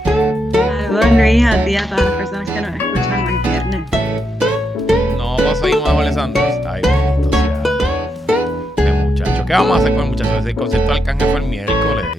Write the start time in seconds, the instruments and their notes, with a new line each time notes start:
0.05 upright bass D2, steel-string acoustic guitar D3 F#3 A3 E4 F#4, hollow-body jazz guitar A4
0.53 steel-string acoustic guitar D3 F#3 A3 E4 F#4, hollow-body jazz guitar B4
0.88 upright piano A3 D4 E4 F#4
1.02 upright bass C#2, steel-string acoustic guitar D3 F#3 A3 E4 F#4, hollow-body jazz guitar C#5
1.51 upright bass D2, steel-string acoustic guitar D3 F#3 A3 E4 F#4
1.98 upright bass E2, steel-string acoustic guitar E3 B3 D4 G#4, hollow-body jazz guitar B4
2.47 steel-string acoustic guitar E3 B3 D4 G#4
2.80 upright piano B3 D4 E4 G#4, pedal steel guitar C#5
2.95 upright bass B1, steel-string acoustic guitar E3 B3 D4 G#4, pedal steel guitar F#4
3.12 pedal steel guitar E4
3.28 pedal steel guitar B4
3.44 steel-string acoustic guitar E3 B3 D4 G#4, pedal steel guitar G#4
3.92 upright bass A1, steel-string acoustic guitar C#3 E3 A3 C#4 A4, hollow-body jazz guitar E5
4.40 steel-string acoustic guitar C#3 E3 A3 C#4 A4, hollow-body jazz guitar C#5
4.75 upright piano A3 C#4 E4 A4
4.89 upright bass E1, steel-string acoustic guitar C#3 E3 A3 C#4 A4, hollow-body jazz guitar B4
5.38 steel-string acoustic guitar C#3 E3 A3 C#4 A4, hollow-body jazz guitar B4
5.64 hollow-body jazz guitar F#4
5.72 hollow-body jazz guitar A4
5.85 upright bass D2, steel-string acoustic guitar D3 F#3 A3 C#4 F#4, upright piano C#4 D4 F#4 A4, hollow-body jazz guitar E5
6.35 upright bass B1, steel-string acoustic guitar D3 F#3 A3 C#4 F#4, hollow-body jazz guitar D5
6.84 upright bass C#2, steel-string acoustic guitar D3 F#3 A3 C#4 F#4, hollow-body jazz guitar C#5
7.16 upright piano C#4 D4 F#4 A4
7.32 upright bass D2, steel-string acoustic guitar D3 F#3 A3 C#4 F#4, hollow-body jazz guitar C#5
7.65 hollow-body jazz guitar B4
7.80 upright bass E2, steel-string acoustic guitar E3 B3 D4 G#4, hollow-body jazz guitar C#5
8.28 steel-string acoustic guitar E3 B3 D4 G#4, upright piano B3 D4 E4 G#4, hollow-body jazz guitar B4
8.77 upright bass C#2, steel-string acoustic guitar E3 B3 D4 G#4, hollow-body jazz guitar G#4
9.25 upright bass B1, steel-string acoustic guitar E3 B3 D4 G#4
9.59 upright piano B3 C#4 E4 B4, hollow-body jazz guitar A4
9.74 upright bass A1, steel-string acoustic guitar B2 E3 A3 C#4 A4
10.23 steel-string acoustic guitar B2 E3 A3 C#4 A4
10.56 upright piano B3 C#4 E4 A4
10.71 upright bass E1, steel-string acoustic guitar B2 E3 A3 C#4 A4
11.20 steel-string acoustic guitar B2 E3 A3 C#4 A4, upright piano B3 C#4 E4 A4
11.67 upright bass A1, steel-string acoustic guitar C#3 E3 A3 C#4 A4, pedal steel guitar C#5
12.03 pedal steel guitar B4, muted upright bass stroke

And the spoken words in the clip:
Saludos Luis, a ti a todas las personas que nos escuchan hoy viernes. No conseguimos a Jorge Sanders. Ay, bendito sea Dios. Ese muchacho. ¿Qué vamos a hacer con el muchacho? El concepto de Arcángel fue el miércoles.